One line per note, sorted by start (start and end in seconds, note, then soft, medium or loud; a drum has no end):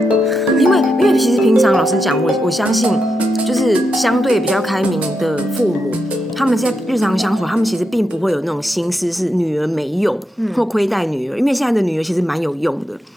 0.00 0.11 A3 medium
0.00 0.29 E4 medium
0.00 0.11 D5 medium
0.10 0.47 A4 medium
0.10 0.66 E5 medium
0.47 0.84 C4 medium
0.65 0.82 G5 medium
0.65 1.20 A5 medium
0.84 1.38 G5 medium
1.02 1.38 C4 medium
1.02 1.37 G4 medium
1.38 1.75 G4 medium
1.56 1.93 C5 medium
1.74 2.29 F#5 medium
1.74 2.28 G5 medium
1.93 2.29 C4 medium
2.11 2.48 G4 medium
2.29 2.66 C5 medium
2.29 2.84 G5 medium
2.66 3.02 A3 medium
2.66 maracas medium
2.84 3.00 E5 medium
2.84 3.39 F#5 medium
2.84 maracas medium
3.02 3.37 E5 medium
3.20 3.57 A3 medium
3.20 3.55 E4 medium
3.20 maracas medium
3.39 3.93 E5 medium
3.39 maracas medium
3.57 3.75 E4 medium
3.75 4.12 C4 medium
3.75 maracas medium
3.93 4.48 F#5 medium
3.93 4.47 G5 medium
3.93 maracas medium
4.11 4.48 C4 medium
4.29 4.66 G4 medium
4.29 maracas medium
4.47 4.84 C5 medium
4.47 5.02 G5 medium
4.47 maracas medium
4.83 5.20 G3 medium
4.83 maracas medium
5.02 5.18 D5 medium
5.02 5.57 E5 medium
5.02 maracas medium
5.20 5.55 D5 medium
5.38 5.75 G3 medium
5.38 5.74 D4 medium
5.38 maracas medium
5.56 6.11 D5 medium
5.56 maracas medium
5.75 5.93 D4 medium
5.93 6.29 E3 medium
5.93 maracas medium
6.11 6.66 A4 medium
6.11 6.64 B4 medium
6.11 maracas medium
6.30 6.66 E3 medium
6.47 6.84 B3 medium
6.47 maracas soft
6.65 7.02 E4 medium
6.65 7.20 B4 medium
6.65 maracas medium
7.02 7.38 A3 medium
7.02 maracas medium
7.20 7.37 E5 medium
7.20 7.75 F#5 medium
7.20 maracas medium
7.38 7.74 E5 medium
7.56 7.93 A3 medium
7.56 7.91 E4 medium
7.56 maracas medium
7.74 8.27 E5 medium
7.74 maracas medium
7.92 8.29 E4 medium
8.10 8.47 A4 medium
8.10 maracas medium
8.28 8.83 D5 medium
8.28 8.82 E5 medium
8.28 maracas medium
8.47 8.83 A3 medium
8.65 9.02 E4 medium
8.65 maracas medium
8.83 9.20 A4 medium
8.83 9.38 E5 medium
8.83 maracas medium
9.19 9.56 C4 medium
9.19 maracas medium
9.37 9.55 G5 medium
9.37 9.93 A5 medium
9.37 maracas medium
9.56 10.11 G5 medium
9.74 10.11 C4 medium
9.74 10.10 G4 medium
9.74 maracas medium
9.92 maracas medium
10.11 10.47 G4 medium
10.28 10.65 C5 medium
10.28 maracas medium
10.46 11.02 F#5 medium
10.46 11.02 G5 medium
10.46 maracas medium
10.65 11.02 C4 medium
10.82 11.19 G4 medium
10.82 maracas medium
11.00 11.38 C5 medium
11.00 maracas medium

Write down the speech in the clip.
因为 因为其实平常老实讲，我我相信就是相对比较开明的父母。他们在日常相处，他们其实并不会有那种心思是女儿没用或亏待女儿，因为现在的女儿其实蛮有用的。